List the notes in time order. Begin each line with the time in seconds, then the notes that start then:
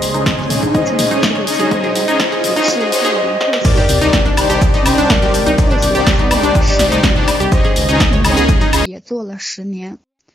Already playing: C#3 D#3 G#3 D#4 G#4 C5 D#5 C6, riser
0.02 C#2, open hi-hat, shaker
0.14 C#2 C#4 D#4 G#4 C#5 D#5, closed hi-hat, shaker
0.26 kick, snare, closed hi-hat, shaker
0.39 C#2 C#5, closed hi-hat
0.50 C#2 C#4 D#4 G#4 C#5 D#5, mid tom, open hi-hat, shaker
0.63 C#2 G#4, kick, closed hi-hat, high conga, shaker
0.74 C#4 D#4 G#4 C5 C#5 D#5, kick, closed hi-hat, shaker
0.87 G#4, closed hi-hat
0.99 C#2, mid tom, open hi-hat, shaker
1.11 C#2 C#4 D#4 G#4 C#5 D#5, closed hi-hat, shaker
1.23 kick, snare, closed hi-hat, shaker
1.35 C#2 C#5, closed hi-hat, high conga
1.47 C#4 D#4 G#4 C#5 D#5, open hi-hat, shaker
1.59 C#2 G#4, closed hi-hat, high conga, shaker
1.71 C#4 D#4 G#4 C5 C#5 D#5, kick, closed hi-hat, shaker
1.84 G#4, closed hi-hat, mid tom
1.95 C#2, open hi-hat, shaker
2.08 C#2 C#4 D#4 G#4 C#5 D#5, closed hi-hat, shaker
2.20 C#4 D#4 G#4 C5 C#5 D#5, kick, snare, closed hi-hat, shaker
2.32 C#2 G#4, closed hi-hat
2.44 C#2, mid tom, open hi-hat, shaker
2.56 C#2 C#4 D#4 G#4 C#5 D#5, closed hi-hat, high conga, shaker
2.68 C#4 D#4 G#4 C5 C#5 D#5, kick, open hi-hat, shaker
2.80 G#4, closed hi-hat, high conga
2.92 G#1 C#4 D#4 G#4 C5 C#5 D#5, open hi-hat, shaker
3.05 G#1 G#4, closed hi-hat, high conga, shaker
3.17 C5 D#5
3.41 C5 D#5, snare
3.53 snare
3.65 C3 D#3 G3 D4 D#4 G4 A#4 C5 D5, kick, closed hi-hat, crash, sub drop, shaker
3.77 G4, snare, closed hi-hat
3.89 C2, open hi-hat, shaker
4.01 C2 D4 D#4 G4 C5 D5, closed hi-hat, shaker
4.13 kick, snare, closed hi-hat, shaker
4.26 C2 D4, snare, closed hi-hat
4.37 C2 D4 D#4 G4 C5 D5, open hi-hat, high woodblock, shaker
4.50 C2 G4, closed hi-hat, shaker
4.61 kick, closed hi-hat, shaker
4.74 D#4, closed hi-hat
4.86 C2 D4 D#4 G4 C5 D5, open hi-hat, high woodblock, shaker
4.98 C2 D4, closed hi-hat, shaker
5.10 A#4 D5, kick, snare, closed hi-hat, shaker
5.22 C2 D4 D#4 G4 C5 D5, snare, closed hi-hat
5.34 open hi-hat, shaker
5.47 C2 D#4, closed hi-hat, shaker
5.58 D4 D#4 G4 C5 D5, kick, closed hi-hat, shaker
5.71 D4, closed hi-hat
5.82 C2, open hi-hat, shaker
5.95 C2 D4 D#4 G4 C5 D5, closed hi-hat, shaker
6.07 kick, snare, closed hi-hat, shaker
6.19 C2 D#4, closed hi-hat
6.31 C2 D4 D#4 G4 C5 D5, open hi-hat, high woodblock, shaker
6.43 C2 D4, closed hi-hat, shaker
6.55 kick, closed hi-hat, shaker
6.67 G4, closed hi-hat
6.79 C2 D4 D#4 G4 C5 D5, snare, open hi-hat, shaker
6.92 C2 D#4, snare, closed hi-hat, shaker
7.03 kick, snare, closed hi-hat, shaker
7.16 C2 D4 D#4 G4 C5 D5, snare, closed hi-hat
7.28 open hi-hat, high woodblock, shaker
7.40 C2 G4, closed hi-hat, shaker
7.52 C#3 D#3 G#3 C#4 D#4 G#4 C5 C#5 D#5, kick, closed hi-hat, shaker
7.64 G#4, snare, closed hi-hat
7.76 C#2, open hi-hat, shaker
7.88 C#2 C#4 D#4 G#4 C#5 D#5, closed hi-hat, shaker
8.00 kick, snare, closed hi-hat, shaker
8.13 C#2 C#5, snare, closed hi-hat
8.24 C#2 C#4 D#4 G#4 C#5 D#5, open hi-hat, high woodblock, shaker
8.37 C#2 G#4, closed hi-hat, shaker
8.49 kick, closed hi-hat, shaker
8.61 D#4, closed hi-hat
8.73 C#2 C#4 D#4 G#4 C#5 D#5, open hi-hat, high woodblock, shaker